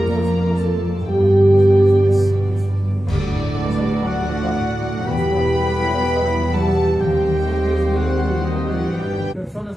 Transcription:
0.00 1.07 F1 medium
0.00 1.06 F2 medium
0.00 1.09 F2 medium
0.00 1.11 F2 medium
0.00 0.80 F3 medium
0.00 0.55 A#3 medium
0.00 1.08 A#3 medium
0.00 0.31 D4 soft
0.00 1.04 F4 medium
0.00 0.54 A#4 loud
0.00 1.05 D5 medium
0.00 0.54 A#5 medium
0.07 1.03 A#3 soft
0.07 1.03 D4 soft
0.07 2.06 D5 soft
0.07 1.03 D5 soft
0.32 1.81 D4 medium
0.56 1.07 A4 medium
0.56 1.07 A5 medium
0.81 1.11 F3 soft
1.05 2.84 G1 medium
1.05 1.96 G2 medium
1.05 2.05 G2 medium
1.05 3.12 G2 medium
1.05 2.88 B3 medium
1.05 2.88 D4 medium
1.05 2.58 G4 medium
1.05 2.84 D5 medium
1.05 2.58 G5 medium
1.32 2.83 D3 soft
1.57 2.58 B3 soft
1.82 2.32 D4 soft
2.07 2.55 B2 medium
2.07 3.04 B3 soft
2.07 3.04 D4 soft
2.07 4.05 D5 soft
2.07 3.04 D5 soft
2.33 3.31 D4 soft
2.58 3.08 G2 medium
2.58 3.12 B3 soft
2.84 3.07 D3 soft
3.07 5.03 D2 medium
3.07 5.11 D3 medium
3.07 5.03 A3 medium
3.07 4.08 D4 medium
3.07 5.03 D4 medium
3.07 5.03 F#4 medium
3.07 4.02 A4 loud
3.07 3.54 A4 medium
3.07 4.01 D5 medium
3.07 5.03 D5 medium
3.07 4.08 D5 medium
3.07 concert bass drum medium
3.07 crash medium
3.31 3.71 A2 medium
3.31 5.11 D4 medium
3.56 3.95 A3 medium
3.56 5.12 A3 medium
3.56 4.06 B4 medium
3.81 4.20 F#4 medium
3.81 5.11 F#4 medium
4.05 5.09 F#4 medium
4.05 5.07 A4 medium
4.05 4.45 D5 medium
4.05 5.07 D5 medium
4.05 5.11 D5 medium
4.05 5.07 F#5 medium
4.05 5.09 F#5 loud
4.29 4.71 F#4 medium
4.29 5.11 A4 medium
4.55 4.97 A2 medium
4.55 5.12 F#5 medium
4.81 5.07 A3 medium
4.81 5.11 D6 medium
5.06 7.00 E1 medium
5.06 6.96 E2 medium
5.06 7.00 E2 medium
5.06 7.05 E3 medium
5.06 9.35 G3 medium
5.06 7.00 B3 medium
5.06 7.01 E4 medium
5.06 6.99 G4 medium
5.06 5.57 G4 medium
5.06 6.54 B4 loud
5.06 6.50 G5 loud
5.06 6.52 B5 medium
5.06 6.54 B5 loud
5.32 5.71 B2 soft
5.32 7.48 G3 medium
5.56 5.95 G3 medium
5.56 7.04 E4 medium
5.56 6.05 A4 medium
5.80 6.19 E4 soft
6.04 6.43 B4 medium
6.04 6.52 B4 medium
6.29 6.67 E4 soft
6.29 7.05 E5 medium
6.52 6.91 B2 medium
6.52 7.00 G4 medium
6.52 7.00 A4 medium
6.52 7.00 F#5 medium
6.52 7.02 A5 medium
6.52 7.01 A5 medium
6.77 7.01 G3 medium
7.00 8.93 D#2 medium
7.00 8.89 D#2 medium
7.00 8.93 D#2 medium
7.00 8.97 D#3 medium
7.00 8.94 C4 medium
7.00 9.35 G4 medium
7.00 7.97 G4 medium
7.00 7.49 G4 medium
7.00 8.93 C5 medium
7.00 7.94 D#5 medium
7.00 7.95 G5 medium
7.00 7.96 G5 medium
7.25 7.63 D#3 soft
7.25 8.97 D#4 medium
7.49 9.35 G3 medium
7.49 7.87 G3 soft
7.49 8.94 C5 medium
7.73 8.11 G4 medium
7.95 8.46 F#4 medium
7.95 8.97 C5 medium
7.95 8.45 D5 medium
7.95 8.44 F#5 medium
8.44 8.84 D#3 soft
8.44 8.70 D#4 medium
8.44 8.69 C5 medium
8.44 8.70 D#5 medium
8.44 8.69 D#5 medium
8.68 8.93 G3 soft
8.68 8.93 F#4 medium
8.68 8.91 D5 medium
8.68 8.96 F#5 medium
8.68 8.93 F#5 medium
8.68 8.97 C6 medium
8.92 9.35 G1 medium
8.92 9.35 G2 medium
8.92 9.35 D4 medium
8.92 9.35 G4 medium
8.92 9.35 B4 medium
8.92 9.35 D5 medium
8.92 9.35 G5 loud
8.92 9.35 G5 medium
9.17 9.35 D3 soft

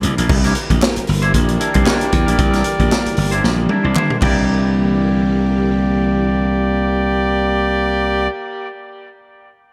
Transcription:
0.00 0.16 C2 medium
0.00 0.26 D3 medium
0.00 0.26 E3 medium
0.00 0.26 G3 medium
0.00 0.26 A#3 medium
0.00 muted clean electric guitar stroke soft
0.00 closed hi-hat medium
0.17 0.28 A#1 medium
0.17 0.28 D4 soft
0.17 0.29 E4 soft
0.17 0.30 A#4 medium
0.17 closed hi-hat medium
0.29 0.52 C2 loud
0.29 4.18 D3 medium
0.29 4.18 E3 medium
0.29 4.18 G3 medium
0.29 4.18 A#3 loud
0.29 muted clean electric guitar stroke soft
0.29 kick loud
0.29 crash loud
0.44 0.54 D4 medium
0.44 0.54 E4 medium
0.44 0.55 A#4 medium
0.44 snare soft
0.44 closed hi-hat medium
0.55 muted clean electric guitar stroke soft
0.55 closed hi-hat medium
0.70 0.80 A#1 medium
0.70 muted clean electric guitar stroke soft
0.70 kick medium
0.70 closed hi-hat soft
0.81 muted clean electric guitar stroke soft
0.81 snare loud
0.81 clap medium
0.96 muted clean electric guitar stroke soft
0.96 muted slap bass stroke soft
0.96 closed hi-hat medium
1.07 1.31 G1 medium
1.07 open hi-hat medium
1.22 1.32 D4 medium
1.22 1.33 E4 medium
1.22 1.34 C5 medium
1.22 closed hi-hat soft
1.34 1.57 A#1 loud
1.34 4.18 G4 medium
1.34 4.18 A#4 medium
1.34 4.18 D5 medium
1.34 muted clean electric guitar stroke soft
1.34 kick medium
1.34 closed hi-hat medium
1.48 muted clean electric guitar stroke soft
1.48 closed hi-hat soft
1.59 1.74 D4 medium
1.59 1.74 E4 medium
1.59 1.74 A#4 medium
1.59 closed hi-hat medium
1.74 1.85 C2 medium
1.74 1.84 D4 medium
1.74 1.85 E4 medium
1.74 1.85 C5 medium
1.74 kick medium
1.74 closed hi-hat medium
1.85 2.06 D4 medium
1.85 2.07 E4 medium
1.85 2.07 C5 medium
1.85 snare loud
1.85 clap medium
2.01 closed hi-hat medium
2.12 2.25 E2 loud
2.12 muted clean electric guitar stroke medium
2.12 kick loud
2.12 closed hi-hat medium
2.26 2.37 A#1 medium
2.26 2.37 D4 soft
2.26 2.38 E4 medium
2.26 2.38 A#4 medium
2.26 closed hi-hat medium
2.38 2.61 C2 loud
2.38 muted clean electric guitar stroke soft
2.38 kick loud
2.38 closed hi-hat medium
2.53 2.63 D4 medium
2.53 2.64 E4 medium
2.53 2.65 A#4 medium
2.53 snare soft
2.53 closed hi-hat medium
2.64 muted clean electric guitar stroke soft
2.64 closed hi-hat medium
2.79 2.90 A#1 medium
2.79 muted clean electric guitar stroke medium
2.79 kick medium
2.79 closed hi-hat soft
2.91 muted clean electric guitar stroke soft
2.91 snare loud
2.91 clap medium
3.06 muted clean electric guitar stroke soft
3.06 muted slap bass stroke soft
3.06 closed hi-hat medium
3.17 3.40 G1 medium
3.17 open hi-hat medium
3.31 3.42 D4 medium
3.31 3.43 E4 medium
3.31 3.45 C5 medium
3.31 closed hi-hat soft
3.44 3.66 A#1 loud
3.44 muted clean electric guitar stroke soft
3.44 snare medium
3.58 muted clean electric guitar stroke soft
3.69 3.84 D4 medium
3.69 3.84 E4 medium
3.69 3.83 A#4 medium
3.69 high tom medium
3.84 3.94 C2 medium
3.84 3.95 D4 medium
3.84 3.96 E4 medium
3.84 3.96 C5 medium
3.95 4.16 D4 medium
3.95 4.16 E4 medium
3.95 4.17 C5 medium
3.95 clap medium
3.95 mid tom loud
4.10 mid tom medium
4.21 8.27 C2 medium
4.21 8.27 D3 medium
4.21 8.27 E3 medium
4.21 8.27 G3 medium
4.21 8.27 A#3 medium
4.21 8.30 D4 medium
4.21 8.33 E4 medium
4.21 8.27 G4 medium
4.21 8.27 D5 medium
4.21 kick loud
4.21 clap medium
4.21 crash medium
4.26 8.35 A#4 medium

